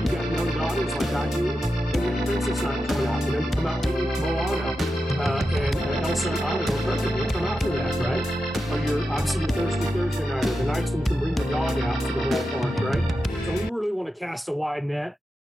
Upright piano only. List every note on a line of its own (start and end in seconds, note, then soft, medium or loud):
0.04 0.97 A#2 medium
0.04 0.87 A#3 medium
0.04 0.88 D4 medium
0.04 0.88 F4 medium
0.04 0.88 A4 medium
0.04 0.89 D5 medium
0.99 1.82 A#3 medium
0.99 1.82 D4 medium
0.99 1.83 F4 medium
0.99 1.83 A4 medium
0.99 1.08 C5 medium
1.09 1.87 D5 medium
1.93 2.85 B2 medium
1.93 2.76 B3 medium
1.93 2.76 D4 medium
1.93 2.77 F4 medium
1.93 2.77 G4 medium
1.93 2.77 D5 medium
2.88 3.71 B3 medium
2.88 3.71 D4 medium
2.88 3.71 F4 medium
2.88 3.72 G4 medium
2.88 3.72 D5 medium
3.82 4.74 C3 medium
3.82 4.65 E4 medium
3.82 4.65 G4 medium
3.82 4.66 C5 medium
4.78 5.60 E4 medium
4.78 5.61 G4 medium
4.78 5.61 A4 medium
5.72 5.79 G3 medium
5.72 6.54 C4 medium
5.72 6.55 E4 medium
5.72 6.55 F4 medium
5.72 6.55 C5 medium
5.78 6.57 A3 medium
6.67 7.48 A3 medium
6.67 7.49 C4 medium
6.67 7.49 E4 medium
6.67 7.49 F4 medium
6.67 7.50 C5 medium
7.60 8.42 A3 medium
7.60 8.43 C4 medium
7.60 8.43 D4 medium
7.60 7.68 E4 medium
7.60 8.44 C5 medium
7.69 8.47 F4 medium
8.55 9.36 A3 medium
8.55 9.37 C4 medium
8.55 9.37 D4 medium
8.55 9.38 F4 medium
8.55 9.38 C5 medium
9.48 10.39 G2 medium
9.48 9.55 A3 medium
9.48 10.30 D4 medium
9.48 10.31 F4 medium
9.48 10.31 G4 medium
9.48 10.31 D5 medium
9.54 10.33 A#3 medium
10.42 11.24 A#3 medium
10.42 11.24 D4 medium
10.42 11.25 F4 medium
10.42 11.25 G4 medium
10.42 10.51 A4 medium
10.51 11.29 A#4 medium
11.36 12.28 C3 medium
11.36 12.18 A#3 medium
11.36 12.19 C4 medium
11.36 12.19 E4 medium
11.36 12.20 G4 medium
11.36 12.20 C5 medium
12.31 13.13 A#3 medium
12.31 13.13 C4 medium
12.31 13.14 E4 medium
12.31 13.14 G4 medium
12.31 13.14 A#4 medium
13.25 13.67 G3 soft
13.25 13.68 A3 soft
13.25 13.68 E4 medium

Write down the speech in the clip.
You got young daughters like I do, and we have Princess Night coming out. You know, you come out meet Moana uh, and uh, Elsa and Anna going perfect. We'll come out for that, right? Or your obviously your Thursday Thursday night or the nights when you can bring your dog out to the ballpark, yeah. right? So we really want to cast a wide net.